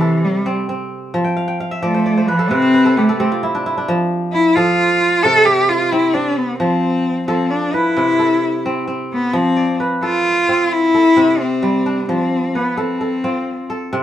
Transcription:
Already playing: kora C3 B4, cello E3
0.01 kora A4
0.25 cello G3
0.46 kora C4
0.69 kora C4
1.14 kora F3
1.24 kora G5
1.37 kora F5
1.48 kora G5
1.60 kora F5
1.71 kora E5
1.82 kora F3 D5, cello A3
1.94 kora C5
2.06 kora D5
2.17 kora C5
2.28 cello F3, kora B4
2.39 kora A4
2.51 kora C3 B4, cello C4
2.62 kora C5
2.74 kora B4
2.85 kora A4
2.97 cello A3, kora G4
3.09 kora A4
3.20 kora C4 G4
3.32 kora F4
3.43 kora E4
3.55 kora D4
3.66 kora E4
3.78 kora D4
3.88 kora F3
4.33 cello E4
4.56 kora F3 A4, cello F4
5.23 kora C3, cello A4
5.45 cello G4, kora A4
5.69 cello F4
5.92 kora C4, cello E4
6.14 kora C4, cello D4
6.38 cello B3
6.59 kora F3, cello C4
7.28 kora F3 A4, cello C4
7.50 cello D4
7.74 cello E4, kora B4
7.97 kora C3
8.19 kora A4
8.66 kora C4
8.88 kora C4
9.13 cello B3
9.33 kora F3, cello C4
9.56 kora D5
9.80 kora B4
10.03 cello F4, kora A4
10.49 kora C4 F4
10.73 cello E4
10.95 kora A4
11.17 kora C3 C4
11.41 cello C4
11.62 kora G3
11.86 kora D4
12.09 kora F3, cello C4
12.55 cello B3, kora B4
12.77 cello C4, kora A4
13.01 kora A4
13.24 kora C4 F4
13.70 kora A4
13.93 kora C3 C4

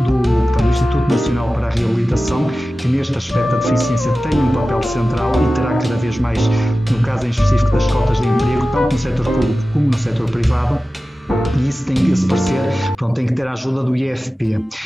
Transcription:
Already playing: trumpet F4
0.08 trumpet G4, muted upright bass stroke, kick
0.24 upright bass C2, trumpet A4, kick, ride
0.59 trumpet F4, kick, ride
0.75 hi-hat pedal
1.09 grand piano A#3 D4 D#4 G4, muted upright bass stroke, snare, ride
1.26 upright bass C2, kick, ride
1.77 upright bass F#2, hi-hat pedal, ride
2.12 grand piano A3 D4 D#4 G4, kick
2.27 upright bass F2, kick, ride
2.79 hi-hat pedal, ride
3.13 ride
3.29 upright bass A#1, trumpet D5, kick, ride
3.64 grand piano C4 D4 F4 A4, trumpet D#5
3.80 trumpet D5, hi-hat pedal, ride
4.00 trumpet C5
4.15 trumpet A#4, ride
4.32 upright bass F1, grand piano C4 D4 F4 A4, trumpet A4, kick, ride
4.68 trumpet G4
4.83 trumpet F4, hi-hat pedal, ride
5.17 upright bass C2, trumpet G4, ride
5.34 upright bass D2, grand piano C4 D#4 F#4 A4, trumpet F#4, kick, ride
5.70 trumpet D#4
5.84 hi-hat pedal, ride
6.19 upright bass C2
6.35 upright bass A1, grand piano C4 D#4 F#4 A4, kick, ride
6.86 hi-hat pedal, ride
7.21 muted upright bass stroke, ride
7.37 upright bass G1, trumpet D5, kick, ride
7.72 grand piano A#3 D4 F4 A4, trumpet C5
7.89 trumpet A4, hi-hat pedal, ride
8.23 trumpet G4, muted upright bass stroke, ride
8.39 upright bass E1, trumpet G#4, kick, ride
8.76 trumpet B4
8.90 hi-hat pedal, ride
9.25 grand piano C4 D#4 G4 C5, ride
9.42 upright bass A1, kick, ride
9.92 hi-hat pedal, ride
10.27 ride
10.43 upright bass D2, kick, ride
10.95 hi-hat pedal, ride
11.29 upright bass A1, grand piano G2 A#3 D4 F4 A4
11.45 upright bass D2, kick, ride
11.96 upright bass F#2, kick, hi-hat pedal, ride
12.30 grand piano A#3 D4 F4 A4, ride
12.46 upright bass G2, kick, ride
12.83 grand piano A5

